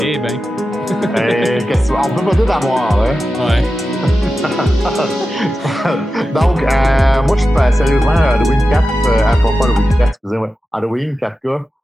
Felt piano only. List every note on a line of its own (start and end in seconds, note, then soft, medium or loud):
0.00 0.29 G#3 medium
0.00 0.43 B3 medium
0.00 1.01 D#4 medium
0.00 0.14 G#4 medium
0.14 0.28 G#4 medium
0.29 0.43 G#3 medium
0.43 0.57 B3 medium
0.57 0.72 G#3 medium
0.72 0.81 B3 medium
0.87 0.95 G#3 medium
1.01 1.10 D#4 medium
1.16 1.30 G#3 medium
1.30 1.45 G#4 medium
1.45 1.59 G#3 medium
1.60 1.74 B3 medium
1.74 1.88 F#3 medium
1.89 1.97 D#4 loud
2.03 2.12 F#3 medium
2.18 2.26 F#4 medium
2.32 2.46 F#3 medium
2.47 2.61 B4 loud
2.61 2.75 F#3 medium
2.76 2.90 D#4 medium
2.90 3.05 F#3 medium
3.05 3.14 D#4 loud
3.20 3.28 F#3 medium
3.34 3.43 F#4 medium
3.49 3.63 F#3 medium
3.63 3.77 B4 loud
3.78 3.92 F#3 medium
3.93 4.07 D#4 medium
4.08 4.22 G#3 medium
4.22 4.30 C#4 loud
4.36 4.45 G#3 medium
4.51 4.60 E4 medium
4.66 4.80 G#3 medium
4.80 4.94 G#4 loud
4.95 5.09 G#3 medium
5.09 5.23 C#4 medium
6.41 6.55 G#3 medium
6.56 6.64 B3 loud
6.70 6.78 G#3 medium
6.85 6.93 D#4 medium
6.99 7.13 G#3 medium
7.14 7.27 G#4 loud
7.28 7.42 G#3 medium
7.42 7.56 B3 medium
7.57 7.71 G#3 loud
7.72 7.80 B3 medium
7.87 7.95 G#3 medium
8.01 8.09 D#4 medium
8.16 8.30 G#3 medium
8.30 8.44 G#4 loud
8.45 8.59 G#3 medium
8.59 8.73 B3 medium
8.74 8.88 G#3 loud
8.88 8.97 B3 loud
9.03 9.11 G#3 medium
9.18 9.26 D#4 medium
9.33 9.46 G#3 medium
9.47 9.60 G#4 loud
9.61 9.75 G#3 medium
9.76 9.90 B3 medium
9.90 10.04 G#3 loud
10.05 10.13 B3 medium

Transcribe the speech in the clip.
Eh bien. Euh... on peut pas tout avoir, hein? Ouais. Donc, euh, moi, je suis sérieusement Halloween 4, euh, pas, Halloween 4, excusez-moi, Halloween 4K,